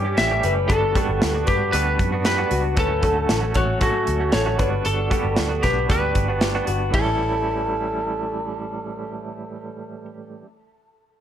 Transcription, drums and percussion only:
0.17 snare loud
0.17 closed hi-hat medium
0.43 closed hi-hat medium
0.70 kick loud
0.70 closed hi-hat medium
0.95 kick medium
0.95 closed hi-hat medium
1.22 snare medium
1.22 closed hi-hat medium
1.47 kick medium
1.47 closed hi-hat medium
1.73 closed hi-hat loud
1.99 kick medium
1.99 closed hi-hat medium
2.25 snare loud
2.25 closed hi-hat medium
2.51 closed hi-hat medium
2.77 kick loud
2.77 closed hi-hat medium
3.03 kick medium
3.03 closed hi-hat medium
3.29 snare medium
3.29 closed hi-hat medium
3.54 kick medium
3.54 closed hi-hat medium
3.81 kick medium
3.81 closed hi-hat medium
4.07 closed hi-hat medium
4.32 snare medium
4.32 closed hi-hat medium
4.59 kick medium
4.59 closed hi-hat medium
4.85 closed hi-hat medium
5.11 kick medium
5.11 closed hi-hat medium
5.37 snare medium
5.37 closed hi-hat medium
5.63 kick medium
5.63 snare soft
5.63 closed hi-hat medium
5.90 kick medium
5.90 closed hi-hat loud
6.15 kick medium
6.15 closed hi-hat medium
6.41 snare medium
6.41 closed hi-hat medium
6.67 closed hi-hat medium
6.94 kick medium
6.94 ride medium

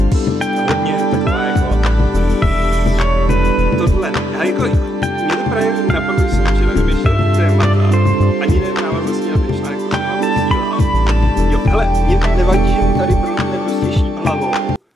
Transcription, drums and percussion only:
0.12 kick loud
0.12 crash loud
0.12 cabasa soft
0.27 low conga medium
0.41 cabasa medium
0.56 cabasa soft
0.69 clap loud
0.69 low conga medium
0.69 cabasa soft
0.98 cabasa medium
1.12 low conga medium
1.12 cabasa soft
1.27 kick medium
1.27 cabasa soft
1.56 kick loud
1.56 low conga medium
1.56 cabasa medium
1.72 cabasa soft
1.85 clap loud
1.85 cabasa soft
2.00 low conga medium
2.15 cabasa medium
2.30 cabasa soft
2.42 kick loud
2.42 low conga medium
2.42 cabasa soft
2.73 cabasa medium
2.86 low conga medium
2.86 cabasa soft
3.00 clap loud
3.00 cabasa soft
3.29 low conga medium
3.29 cabasa medium
3.45 cabasa soft
3.58 cabasa soft
3.72 low conga medium
3.87 kick loud
3.87 cabasa medium
4.02 cabasa soft
4.15 clap loud
4.15 low conga medium
4.15 cabasa soft
4.45 cabasa medium
4.59 low conga medium
4.59 cabasa soft
4.73 kick loud
4.73 cabasa soft
5.02 low conga medium
5.02 cabasa medium
5.18 cabasa soft
5.31 clap loud
5.31 cabasa soft
5.46 low conga medium
5.61 cabasa medium
5.76 cabasa soft
5.89 kick medium
5.89 low conga medium
5.89 cabasa soft
6.18 kick loud
6.18 cabasa medium
6.33 low conga medium
6.33 cabasa soft
6.47 clap loud
6.47 cabasa soft
6.76 low conga medium
6.76 cabasa medium
6.91 cabasa soft
7.04 kick loud
7.04 cabasa soft
7.19 low conga medium
7.34 cabasa medium
7.49 cabasa soft
7.62 clap loud
7.62 low conga medium
7.62 cabasa soft
7.92 cabasa medium
8.05 low conga medium
8.05 cabasa soft
8.21 cabasa soft
8.48 kick loud
8.48 low conga medium
8.48 cabasa medium
8.64 cabasa soft
8.77 clap loud
8.77 cabasa soft
8.92 low conga medium
9.07 cabasa medium
9.22 cabasa soft
9.35 kick loud
9.35 cabasa soft
9.49 low conga medium
9.64 cabasa medium
9.79 cabasa soft
9.92 clap medium
9.92 low conga medium
9.92 cabasa soft
10.22 cabasa medium
10.36 low conga medium
10.36 cabasa soft
10.51 kick medium
10.51 cabasa soft
10.79 kick loud
10.79 low conga medium
10.79 cabasa medium
10.95 cabasa soft
11.08 clap medium
11.08 cabasa soft
11.23 low conga medium
11.37 cabasa medium
11.52 cabasa soft
11.65 kick loud
11.65 low conga medium
11.65 cabasa soft
11.95 cabasa medium
12.09 low conga medium
12.09 cabasa soft
12.23 clap loud
12.23 cabasa soft
12.51 low conga medium
12.51 cabasa medium
12.67 cabasa soft
12.81 cabasa soft
12.95 low conga medium
13.10 kick loud
13.10 cabasa medium
13.26 cabasa soft
13.39 clap medium
13.39 low conga medium
13.39 cabasa soft
13.68 cabasa medium
13.82 low conga medium
13.82 cabasa soft
13.96 kick loud
13.96 cabasa soft
14.25 low conga medium
14.25 cabasa medium
14.41 cabasa soft
14.54 clap loud
14.54 cabasa soft
14.69 low conga medium

